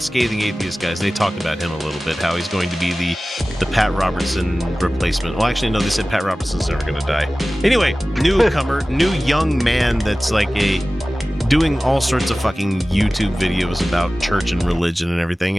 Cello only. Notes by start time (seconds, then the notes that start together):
0.20 G#3
0.81 F3
1.01 G#3
1.60 F3
1.81 G#3
2.21 G#3
2.60 G#3
2.80 G#3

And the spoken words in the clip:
Scathing Atheist guys, they talked about him a little bit, how he's going to be the the Pat Robertson replacement. Well, actually, no, they said Pat Robertson's never going to die. Anyway, newcomer, new young man that's like a doing all sorts of fucking YouTube videos about church and religion and everything.